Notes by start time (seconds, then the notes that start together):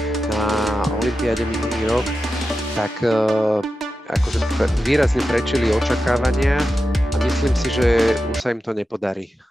Already playing: D2 D4 A4 D5, riser
0.14 D4, closed hi-hat
0.23 D4 A4 D5, closed hi-hat
0.32 snare, closed hi-hat
0.41 closed hi-hat
0.49 D4, snare, closed hi-hat
0.54 snare, closed hi-hat
0.58 snare, closed hi-hat
0.62 snare, closed hi-hat
0.67 C2 D4, closed hi-hat
0.84 closed hi-hat
1.02 D4, snare, closed hi-hat
1.19 D4, closed hi-hat
1.37 D2, closed hi-hat
1.54 D2 D4, closed hi-hat
1.63 D4 A4 D5, closed hi-hat
1.71 D4, snare, closed hi-hat
1.89 snare, closed hi-hat
1.98 snare, closed hi-hat
2.06 D2 D4, closed hi-hat
2.15 closed hi-hat
2.24 D4, snare, closed hi-hat
2.32 snare, closed hi-hat
2.41 snare, closed hi-hat
2.50 D4 A4 D5, snare, closed hi-hat
2.59 D4, closed hi-hat
2.76 D4
3.11 D4
3.28 D4
3.63 D4
3.81 D4
4.16 D2 D4 A4 D5, kick, closed hi-hat, crash
4.33 D2, closed hi-hat
4.42 D4 A4 D5
4.51 snare, closed hi-hat
4.68 kick, snare, closed hi-hat
4.77 snare, closed hi-hat
4.85 D2, closed hi-hat
4.94 closed hi-hat
5.03 kick, closed hi-hat
5.20 snare, closed hi-hat
5.29 D4 A4 D5, snare, closed hi-hat
5.38 closed hi-hat
5.55 closed hi-hat
5.64 snare
5.73 closed hi-hat
5.81 D4 A4 D5
5.90 snare, closed hi-hat
5.99 closed hi-hat
6.08 closed hi-hat
6.16 closed hi-hat
6.25 C2, closed hi-hat
6.34 closed hi-hat
6.42 kick, closed hi-hat
6.60 snare, closed hi-hat
6.69 kick, closed hi-hat
6.77 closed hi-hat
6.95 D2, kick, closed hi-hat
7.12 D2, closed hi-hat
7.21 D4 A4 D5
7.30 snare, closed hi-hat
7.47 kick, snare, closed hi-hat
7.56 snare, closed hi-hat
7.64 D2, closed hi-hat
7.73 closed hi-hat
7.82 kick, closed hi-hat
7.99 snare, closed hi-hat
8.08 D4 A4 D5, snare, closed hi-hat
8.17 closed hi-hat
8.34 closed hi-hat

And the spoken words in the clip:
na Olympiáde minulý rok, tak uh, akože výrazne prečili očakávania a myslím si, že už sa im to nepodarí.